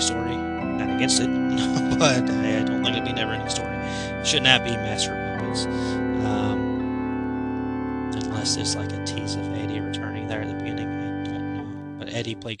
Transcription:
Already playing: E1 E2 G3 B3 E4 F#5
0.61 C1 C2 G3 C4 E4 E5
0.88 G5
1.15 F#5
2.00 E5
2.28 D5
2.56 F#5
2.85 D1 D2 G3 B3 G4 E5
3.46 D5
5.38 D1 D2 A3 C4 F#4 B4
6.80 A4
8.33 G1 G2 D3 B3 D4 G4

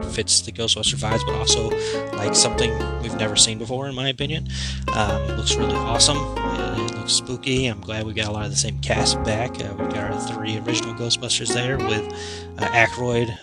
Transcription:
0.02 F2
0.86 C#2
1.12 B4
1.29 A4
1.50 G#4
1.69 A1 A4
1.94 C#4
2.13 F4
2.25 F3 A3 C#4 D#4 G#4
2.38 G#4
2.52 C#2
2.58 A4
2.80 F4
3.08 F3 A#3 C4 C#4 F4, muted upright bass stroke
3.37 A#1
3.93 muted upright bass stroke
4.21 C2
4.88 C5
5.03 C#2
5.09 C#5
5.29 F4
5.50 G#4
5.58 F3 A#3 C4 C#4 G#4
5.75 C5
5.88 G#1
5.95 C#5
6.14 C5
6.36 A#4
6.43 F3 A#3 C4 C#4 A#4
6.58 F#4
6.72 A#1
6.78 F4
7.28 muted upright bass stroke
7.57 F2
8.40 C#2
8.95 F3 A#3 C4 C#4 G#4
9.21 F2
9.78 F3 A#3 C4 C#4 G#4
10.05 A#1 G#3 A#3 C4
10.09 C#4 G#4
10.68 F4
11.46 A#3 C4 F4 F#4
11.74 F2
11.79 G#4
12.62 A#4
13.12 F2

